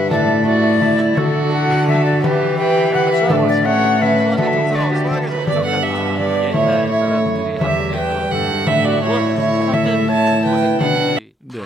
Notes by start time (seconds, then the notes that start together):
Already playing: G2 G4 E5
0.07 A2 D4 E4 A4 D5, frame drum
0.12 A2
0.42 D4 E4 F#4 A4 D5
0.47 E4
0.64 frame drum
0.78 C#3 E4 A4, frame drum
0.99 frame drum
1.14 D3 D4 F#4 A4, frame drum
1.18 D3 A4
1.50 D4 F#4 A4
1.54 F#5
1.70 frame drum
1.88 A4 E5, frame drum
2.05 D5, frame drum
2.20 E3 B3 E4 G4 B4, frame drum
2.25 G4
2.56 B3 E4 G4 B4 G5
2.78 frame drum
2.94 B4 F#5, frame drum
3.11 E5, frame drum
3.26 A2 D4 E4 A4, frame drum
3.30 D4 D5
3.49 D5
3.62 C#4 E4 A4 C#5 F#5
3.84 frame drum
3.98 C#4 E4 A4 B4
4.02 C#4 E5, frame drum
4.20 frame drum
4.34 D3 D4 F#4 A4 E5
4.38 D3, frame drum
4.71 D4 F#4 A4
4.75 D5
4.92 G4, frame drum
5.11 A4, frame drum
5.29 B4, frame drum
5.43 G2 B3 D4 G4, frame drum
5.48 B3 D5
5.65 A4 F#5
5.83 G4 E5
6.01 frame drum
6.15 B3 D4 G4 D5, frame drum
6.19 B3
6.50 A2 A3 E4, frame drum
6.55 A3 C#5
6.86 A3 E4 C#5
6.91 A3
7.08 frame drum
7.25 F#2, frame drum
7.58 E2 G3 B3 E4 G4 E5, frame drum
7.94 G3 B3 E4 B4 G5
8.15 frame drum
8.31 G2 A4 F#5, frame drum
8.64 A2 A3 D4 E4 A4 E5, frame drum
8.84 F#4 D5
9.00 A2 A3 E4 C#5
9.21 frame drum
9.35 A3 E4 C#5, frame drum
9.71 A3 E4 A4 E5, frame drum
10.05 A3 E4 C#5
10.10 A5
10.27 frame drum
10.45 B4 G5, frame drum
10.78 B2 B3 D4 B4 F#5, frame drum
11.16 G4